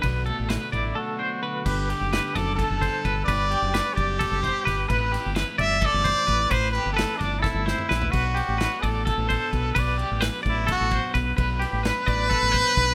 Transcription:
<<
  \new Staff \with { instrumentName = "Clean electric guitar" } { \time 7/8 \key g \major \tempo 4 = 130 b'8 a'8 b'8 d''8 a'8 c''8 b'8 | b'8 g'8 b'8 d''8 a'8 c''8 b'8 | b'8 g'8 b'8 d''8 a'8 c''8 b'8 | b'8 g'8 b'8 d''8 a'8 c''8 b'8 |
b'8 g'8 b'8 d''8 a'8 c''8 b'8 | b'8 g'8 b'8 d''8 a'8 c''8 b'8 | b'8 g'8 b'8 d''8 a'8 c''8 b'8 | b'8 g'8 b'8 d''8 a'8 c''8 b'8 | }
  \new Staff \with { instrumentName = "Trumpet" } { \time 7/8 \key g \major r4. e'8 fis'4. | g'4. a'8 a'4. | d''4. g'2 | b'4 r8 e''8 d''4. |
c''8 b'8 a'8 d'8 e'4. | fis'4. a'8 a'4. | d''4 r8 e'8 fis'4 r8 | b'2.~ b'8 | }
  \new Staff \with { instrumentName = "Clean electric guitar" } { \time 7/8 \key g \major << { r8 a8 e'16 fis'16 d'8 a8 d'4 | r2. r8 | r2. r8 | r2. r8 |
r2. r8 | r2. r8 | r2. r8 | r2. r8 | } \\ { <b, d>2. d8~ | d2.~ d8 | r2. r8 | r2. r8 |
r2. r8 | r2. r8 | r2. r8 | r2. r8 | } >> }
  \new Staff \with { instrumentName = "Overdriven electric guitar" } { \time 7/8 \key g \major <b, fis b d'>2.~ <b, fis b d'>8 | <g, d g b d' g'>2.~ <g, d g b d' g'>8 | <g, d g b d' g'>2.~ <g, d g b d' g'>8 | <a, e a c' e'>2.~ <a, e a c' e'>8 |
<a, e a c' e'>2.~ <a, e a c' e'>8 | <b, fis b d'>2.~ <b, fis b d'>8 | <b, fis b d'>2.~ <b, fis b d'>8 | <b, fis b d'>2.~ <b, fis b d'>8 | }
  \new Staff \with { instrumentName = "Fingered electric bass" } { \clef bass \time 7/8 \key g \major b,,8. a,,8 r16 a,,8 r4. | g,,8. fis,,8 r16 fis,,8. fis,,8 r16 g,,8 | g,,8. fis,,8 r16 fis,,8. fis,,8 r16 g,,8 | a,,8. g,,8 r16 g,,8. g,,8 r16 a,,8 |
a,,8. g,,8 r16 g,,8. g,,8 r16 ais,,8 | b,,8. a,,8 r16 a,,8. a,,8 r16 b,,8 | b,,8. a,,8 r16 a,,8. a,,8 r16 b,,8 | b,,8. a,,8 r16 a,,8. a,,8 r16 b,,8 | }
  \new DrumStaff \with { instrumentName = "Drums" } \drummode { \time 7/8 <bd cymr>8 cymr8 <cymr sn>8 <bd cymr>8 r4. | <cymc bd>8 cymr8 <cymr sn>8 <bd cymr sn>8 <bd cymr sn>8 <bd cymr>8 <bd cymr>8 | <bd cymr>8 cymr8 <cymr sn>8 <bd cymr>8 <bd cymr>8 <bd cymr sn>8 <bd cymr sn>8 | <bd cymr>8 <cymr sn>8 <cymr sn>8 <bd cymr>8 <bd cymr>8 <bd cymr sn>8 <bd cymr>8 |
<bd cymr>8 cymr8 <cymr sn>8 <bd cymr sn>8 <bd sn>8 sn16 toml16 sn16 tomfh16 | <cymc bd>8 cymr8 <cymr sn>8 <bd cymr>8 <bd cymr sn>8 <bd cymr>8 <bd cymr>8 | <bd cymr>8 cymr8 <cymr sn>8 <bd cymr>8 <bd cymr>8 <bd cymr>8 <bd cymr sn>8 | <bd cymr>8 <cymr sn>8 <cymr sn>8 <bd cymr>8 <bd cymr>8 <bd cymr>8 <bd cymr sn>8 | }
>>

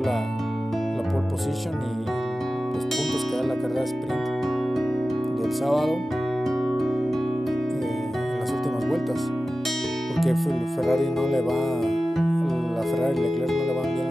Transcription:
\new Staff \with { instrumentName = "Steel-string acoustic guitar" } { \time 6/8 \key b \mixolydian \tempo 4. = 59 << { a'8 cis'8 e'2 | fis'8 cis'8 cis'16 dis'16 cis'8 dis'8 a'8 | fis'8 cis'8 dis'8 cis'8 dis'8 a'8 | fis'8 cis'8 dis'8 cis'8 dis'8 a'8 |
fis'8 cis'8 dis'8 cis'8 cis'16 dis'16 a'8 | r8 e'8 gis'8 gis'8 gis'8 e'8 | r8 e'8 gis'8 gis'8 gis'8 e'8 | } \\ { a,4. fis,8 gis,8 a,8 | b,2. | b,2. | b,2. |
b,2. | e2. | e2. | } >> }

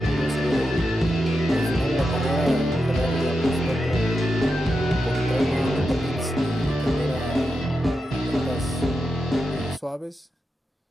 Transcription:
<<
  \new Staff \with { instrumentName = "Lead electric guitar" } { \time 4/4 \key e \minor \tempo 4 = 123 a''2 r8 d'''16 b''16 a''16 g''16 e''16 d''16 | b'16 a'16 g'16 e'16 d'8 e'4 r8. d'''16 b''8~ | b''8 a''8 g''8 fis''2 r8 | r8 e''4 d''8 e''8 d''16 e''4 d''16 |
e''4 r2. | }
  \new Staff \with { instrumentName = "Transistor combo organ" } { \time 4/4 \key e \minor <d' a' d''>8 <d' a' d''>8 <e' a' e''>8 <e' a' e''>8 <e' b' e''>8 <e' b' e''>8 <e' a' e''>8 <e' a' e''>8 | <g' b' e''>8 <g' b' fis''>8 <g' b' fis''>8 <g' b' e''>8 <g' b' fis''>8 <g' b' e''>8 <g' b' e''>8 <g' b' e''>8 | <e' a' e''>8 <e' a' d''>8 <g' b' e''>8 <g' b' d''>8 <fis' b' fis''>8 <fis' b' d''>8 <g' b' e''>8 <g' b' e''>8 | r1 |
r1 | }
  \new Staff \with { instrumentName = "Distorted electric guitar" } { \clef bass \time 4/4 \key e \minor <d a d'>4 <c g c'>8 <a, e a>8 <e b e'>4 <a, e a>8 <c g c'>8 | <e, b, e>4 <d a d'>8 <e, b,>8 <e b e'>4 <e, b, e>8 <e, b,>8 | <a, e a>4 <g, d g>8 <e, b, e>8 <b, fis b>4 <e, b, e>8 <g, d g>8 | <e, b, e>8 <e, b,>8 <a, e a>8 <d a d'>4 <e, b, e>4 <e, b,>8 |
r8 <b, fis b>8 <e, b, e>2 <g, d g>8 <fis, cis fis>8 | }
  \new Staff \with { instrumentName = "Picked electric bass" } { \clef bass \time 4/4 \key e \minor d,4 c,8 a,,8 e,4 a,,8 c,8 | e,,4 d,8 e,,8 e,4 e,,8 e,,8 | a,,4 g,,8 e,,8 b,,4 e,,8 g,,8 | e,,8 e,,8 a,,8 d,4 e,,4 e,,8 |
r8 b,,8 e,,2 g,,8 fis,,8 | }
  \new DrumStaff \with { instrumentName = "Drums" } \drummode { \time 4/4 <bd cymr>8 cymr8 <cymr sn>8 <bd cymr>8 <bd cymr>8 cymr8 <cymr sn>8 <bd cymr>8 | <cymc bd>8 cymr8 <cymr sn>8 cymr8 <bd cymr>8 cymr8 <cymr sn>8 cymr8 | <bd cymr>8 cymr8 <cymr sn>8 <bd cymr>8 <bd cymr>8 cymr8 <cymr sn>8 sn16 tomfh16 | <cymc bd sn>4 <cymc sn>8 bd8 <cymc bd sn>4 <cymc sn>4 |
<cymc bd sn>4 <cymc sn>8 bd8 <cymc bd sn>4 <cymc sn>4 | }
>>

